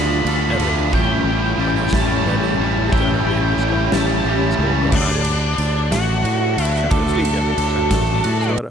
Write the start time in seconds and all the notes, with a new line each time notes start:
Already playing: D2 D3 F3 A3 B3 D4 F4 D5 B5 F6
0.25 D2 D3 F3 A4 F6, ride
0.29 A3 D4 F4
0.59 D2 D3 F3 A3 F4, ride
0.63 D4
0.93 A1 A2 E3 G3 A3 C#4 E4 G4 C#5 G5 A5 G6, kick
1.24 A1 A2 E3 G3 A3
1.28 C#4 E4
1.58 A1 A2 E3 G3 A3 C#4 A6
1.62 E4
1.92 A1 A2 E3 G3 A3 C#4 E4 A5, kick, snare
2.26 A1 A2 E3 G3 A3 C#4 E4 G4 G6
2.58 A1 A2 E3 G3 A3 C#4 E4
2.92 A1 A2 E3 G3 A3 C#4 E4 G5 E6, kick
3.25 A1 A2 E3 G3 A3 C#4 E4
3.58 A1 A2 E3 G3 A3 C#4 E4 G6
3.92 A1 A2 E3 G3 A3 C#4 E4 A5, snare
4.25 A1 A2 E3 G3 A3 C#4 E4 G4 G6
4.59 C#2 A2 E3 G3 A3 C#4 E4
4.90 D2 D3 F#4 D5 A5 F#6, kick, crash
4.94 D4
5.25 ride
5.58 D2 D3 A6, ride
5.91 A1 A3 F#4, snare, ride
6.24 A2 F#4 F#6, ride
6.57 D2 A3, ride
6.64 E4
6.91 D2 D3 A4 D6, kick, ride
7.25 ride
7.58 D2 D3 F#6, ride
7.91 A1 A3, kick, snare, ride
8.24 A2 F#4 F#6, ride